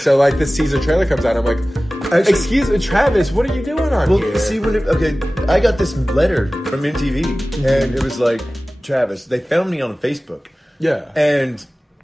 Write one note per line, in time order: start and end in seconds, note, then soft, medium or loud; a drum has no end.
0.31 0.70 F1 loud
0.31 0.72 C4 medium
0.31 0.72 D#4 medium
0.31 0.72 G4 medium
0.31 0.72 A4 loud
0.31 kick loud
0.31 low conga medium
0.31 shaker medium
0.47 high conga medium
0.47 shaker medium
0.60 0.69 C4 medium
0.60 0.69 A4 medium
0.60 cross-stick loud
0.60 shaker medium
0.75 1.12 A1 medium
0.75 0.97 C4 medium
0.75 0.97 D#4 medium
0.75 0.85 D#4 medium
0.75 0.97 G4 medium
0.75 0.97 A4 medium
0.75 0.84 C5 medium
0.75 kick medium
0.75 cross-stick medium
0.75 high conga medium
0.75 shaker medium
0.89 0.98 A4 medium
0.89 0.97 D#5 medium
0.89 low conga medium
0.89 shaker medium
1.05 high conga medium
1.05 shaker medium
1.17 1.68 A#1 loud
1.17 1.40 C4 medium
1.17 1.40 D4 medium
1.17 1.40 F4 medium
1.17 1.27 F4 medium
1.17 1.40 A4 medium
1.17 1.26 D5 medium
1.17 kick loud
1.17 high conga medium
1.33 shaker medium
1.46 1.69 C4 medium
1.46 1.69 D4 medium
1.46 1.69 F4 medium
1.46 1.56 F4 medium
1.46 1.69 A4 loud
1.46 1.55 C5 medium
1.46 shaker medium
1.62 shaker medium
1.75 1.85 D4 medium
1.75 1.84 A#4 medium
1.75 kick loud
1.75 mid tom loud
1.75 high conga medium
1.75 shaker medium
1.91 2.12 C4 medium
1.91 2.12 D4 medium
1.91 2.12 F4 medium
1.91 2.12 A4 medium
1.91 cross-stick loud
1.91 shaker soft
2.03 2.14 D4 medium
2.03 2.13 A4 medium
2.03 cross-stick loud
2.03 clap loud
2.03 high conga medium
2.03 shaker medium
2.20 shaker medium
2.32 2.58 F1 medium
2.32 2.55 C4 medium
2.32 2.43 C4 medium
2.32 2.55 D4 medium
2.32 2.55 F4 medium
2.32 2.55 A4 medium
2.32 2.42 A4 medium
2.32 cross-stick loud
2.32 high conga medium
2.32 low conga medium
2.48 shaker soft
2.62 3.01 D#1 loud
2.62 3.03 C4 medium
2.62 3.03 F4 medium
2.62 3.03 G4 medium
2.62 3.03 A#4 loud
2.62 low conga medium
2.62 shaker medium
2.78 high conga medium
2.78 shaker medium
2.91 3.00 D4 medium
2.91 2.99 A#4 medium
2.91 cross-stick medium
2.91 shaker medium
3.06 3.43 G1 loud
3.06 3.45 C4 medium
3.06 3.16 D#4 medium
3.06 3.45 F4 medium
3.06 3.45 G4 medium
3.06 3.45 A#4 medium
3.06 3.15 C5 medium
3.06 kick loud
3.06 cross-stick medium
3.06 high conga medium
3.06 shaker medium
3.20 3.29 G4 medium
3.20 3.28 D#5 medium
3.20 low conga medium
3.20 shaker medium
3.36 high conga medium
3.36 shaker medium
3.48 3.75 C4 medium
3.48 3.75 F4 medium
3.48 3.58 F4 medium
3.48 3.75 G4 medium
3.48 3.75 A#4 medium
3.48 3.57 D5 medium
3.48 kick loud
3.48 high conga medium
3.64 shaker medium
3.77 4.16 C2 loud
3.77 4.00 D4 loud
3.77 4.00 D#4 medium
3.77 3.87 D#4 medium
3.77 4.00 G4 medium
3.77 4.00 A#4 loud
3.77 3.86 C5 medium
3.77 shaker medium
3.93 shaker medium
4.06 4.16 D4 medium
4.06 4.15 A#4 medium
4.06 kick loud
4.06 mid tom loud
4.06 high conga medium
4.06 shaker medium
4.22 4.43 D4 medium
4.22 4.43 D#4 medium
4.22 4.43 G4 medium
4.22 4.43 A#4 medium
4.22 cross-stick medium
4.22 shaker medium
4.34 4.44 C4 medium
4.34 4.44 A4 medium
4.34 kick loud
4.34 cross-stick loud
4.34 clap loud
4.34 high conga medium
4.34 shaker medium
4.50 shaker medium
4.63 4.89 D#1 loud
4.63 4.73 C4 medium
4.63 4.86 D4 medium
4.63 4.86 D#4 medium
4.63 4.86 G4 medium
4.63 4.72 A4 medium
4.63 4.86 A#4 medium
4.63 cross-stick medium
4.63 high conga medium
4.63 low conga medium
4.79 shaker soft
4.92 5.32 F1 loud
4.92 5.33 C4 medium
4.92 5.34 D#4 medium
4.92 5.34 G4 medium
4.92 5.34 A4 loud
4.92 kick loud
4.92 low conga medium
4.92 shaker medium
5.08 high conga medium
5.08 shaker medium
5.21 5.31 C4 medium
5.21 5.30 A4 medium
5.21 cross-stick loud
5.21 shaker medium
5.37 5.74 A1 loud
5.37 5.58 C4 medium
5.37 5.58 D#4 medium
5.37 5.47 D#4 medium
5.37 5.58 G4 medium
5.37 5.58 A4 medium
5.37 5.46 C5 medium
5.37 kick loud
5.37 cross-stick medium
5.37 high conga medium
5.37 shaker medium
5.50 5.60 A4 medium
5.50 5.59 D#5 medium
5.50 low conga medium
5.50 shaker medium
5.66 high conga medium
5.66 shaker medium
5.79 6.29 A#1 loud
5.79 6.01 C4 medium
5.79 6.01 D4 medium
5.79 6.02 F4 medium
5.79 5.88 F4 medium
5.79 6.02 A4 medium
5.79 5.88 D5 medium
5.79 kick loud
5.79 high conga medium
5.95 shaker medium
6.08 6.30 C4 loud
6.08 6.30 D4 medium
6.08 6.30 F4 medium
6.08 6.17 F4 medium
6.08 6.31 A4 loud
6.08 6.17 C5 medium
6.08 shaker medium
6.24 shaker medium
6.36 6.46 D4 medium
6.36 6.45 A#4 medium
6.36 kick loud
6.36 mid tom loud
6.36 high conga medium
6.36 shaker medium
6.52 6.74 C4 medium
6.52 6.74 D4 medium
6.52 6.74 F4 medium
6.52 6.74 A4 medium
6.52 cross-stick medium
6.52 shaker soft
6.65 6.75 D4 medium
6.65 6.74 A4 medium
6.65 cross-stick loud
6.65 clap medium
6.65 high conga medium
6.65 shaker medium
6.81 shaker medium
6.94 7.20 F1 loud
6.94 7.17 C4 medium
6.94 7.04 C4 medium
6.94 7.17 D4 medium
6.94 7.17 F4 medium
6.94 7.17 A4 medium
6.94 7.03 A4 medium
6.94 cross-stick loud
6.94 high conga medium
6.94 low conga medium
7.10 shaker soft
7.23 7.70 D#1 loud
7.23 7.64 A#3 medium
7.23 7.64 C4 medium
7.23 7.64 F4 medium
7.23 7.65 G4 loud
7.23 snare medium
7.23 low conga medium
7.23 shaker medium
7.39 snare medium
7.39 high conga medium
7.39 shaker medium
7.52 7.62 D4 medium
7.52 7.61 A#4 medium
7.52 snare medium
7.52 shaker medium
7.68 8.05 G1 loud
7.68 8.07 A#3 medium
7.68 8.07 C4 medium
7.68 7.78 D#4 medium
7.68 8.07 F4 medium
7.68 8.07 G4 medium
7.68 7.77 C5 medium
7.68 snare medium
7.68 high conga medium
7.68 shaker medium
7.81 7.91 G4 medium
7.81 7.90 D#5 medium
7.81 snare medium
7.81 low conga medium
7.81 shaker medium
7.97 snare medium
7.97 high conga medium
7.97 shaker medium
8.10 8.37 A#3 medium
8.10 8.37 C4 medium
8.10 8.37 F4 medium
8.10 8.19 F4 medium
8.10 8.37 G4 medium
8.10 8.19 D5 medium
8.10 snare medium
8.10 high conga medium
8.10 shaker medium
8.26 snare medium
8.26 shaker medium
8.39 8.78 C2 loud
8.39 8.61 A#3 loud
8.39 8.61 D4 medium
8.39 8.61 D#4 medium
8.39 8.48 D#4 medium
8.39 8.61 G4 loud
8.39 8.47 C5 medium
8.39 snare medium
8.39 shaker medium
8.55 snare medium
8.55 shaker medium
8.67 8.77 G4 medium
8.67 8.76 D#5 medium
8.67 snare loud
8.67 high conga medium
8.67 shaker medium
8.83 9.04 A#3 medium
8.83 9.04 D4 medium
8.83 9.04 D#4 medium
8.83 9.05 G4 medium
8.83 snare medium
8.83 shaker soft
8.96 9.06 D#4 medium
8.96 9.05 C5 medium
8.96 kick loud
8.96 snare loud
8.96 high conga medium
8.96 shaker medium
9.12 snare medium
9.12 shaker medium
9.24 9.50 A#1 loud
9.24 9.48 A#3 medium
9.24 9.48 D4 medium
9.24 9.35 D4 medium
9.24 9.48 D#4 medium
9.24 9.48 G4 medium
9.24 9.34 A#4 medium
9.24 snare loud
9.24 high conga medium
9.24 low conga medium
9.24 shaker medium
9.41 snare loud